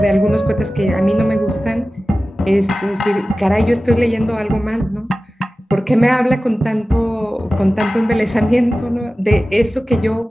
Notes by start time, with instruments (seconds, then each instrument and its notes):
Already playing: shakuhachi D#5
0.15 taiko high
0.27 shakuhachi C#5, taiko low-mid, taiko mid, taiko high
0.46 taiko low-mid, taiko mid
0.57 shakuhachi B4, taiko low-mid, taiko mid, taiko high
0.76 taiko low-mid, taiko mid
0.82 shakuhachi D#5
0.87 shakuhachi C#5, taiko low-mid, taiko mid, taiko high
1.18 taiko low-mid, taiko mid
1.36 taiko high
1.48 taiko, taiko low-mid, taiko mid, taiko high
1.67 taiko low-mid, taiko mid
1.97 taiko high
2.09 taiko, taiko low-mid, taiko high, high woodblock
2.28 taiko high
2.39 taiko low-mid, taiko high
2.58 taiko high
2.69 taiko rim, taiko high, high woodblock
2.87 taiko high
2.99 taiko rim, taiko high
3.18 taiko high
3.30 taiko low-mid, taiko high, high woodblock
3.48 taiko low-mid, taiko high
3.60 taiko low-mid, taiko high, high woodblock
3.90 taiko low-mid, taiko high, high woodblock
4.08 taiko high
4.20 taiko low-mid, taiko high
4.38 taiko high
4.50 taiko, taiko mid, taiko high, high woodblock
4.68 taiko high
4.80 taiko, taiko mid, taiko high
4.98 taiko high
5.10 taiko rim, taiko high, high woodblock
5.28 taiko high
5.40 taiko rim, taiko high
5.59 taiko high
5.71 taiko mid, taiko high, high woodblock
5.89 taiko mid, taiko high
6.01 taiko mid, taiko high, high woodblock
6.30 taiko mid, taiko high, high woodblock
6.49 taiko high
6.61 taiko mid, taiko high
6.79 taiko high
6.90 taiko, taiko low-mid, taiko high, high woodblock
7.10 taiko high
7.21 taiko high
7.39 taiko low-mid
7.51 taiko low-mid, taiko high, high woodblock
7.69 taiko high
7.81 taiko rim, taiko high
7.99 taiko high
8.11 taiko low-mid, taiko high, high woodblock
8.30 taiko low-mid, taiko high
8.41 taiko low-mid, taiko high, high woodblock
8.71 taiko low-mid, taiko high, high woodblock
8.89 taiko high
9.01 taiko high
9.19 taiko high
9.31 taiko, taiko low-mid, taiko mid, taiko high, high woodblock
9.50 taiko high
9.61 taiko, taiko high
9.80 taiko high
9.92 taiko low-mid, taiko mid, taiko high, high woodblock
10.10 taiko high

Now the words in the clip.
de algunos poetas que a mí no me gustan es decir, caray, yo estoy leyendo algo mal, ¿no? ¿Por qué me habla con tanto, con tanto embelezamiento de eso que yo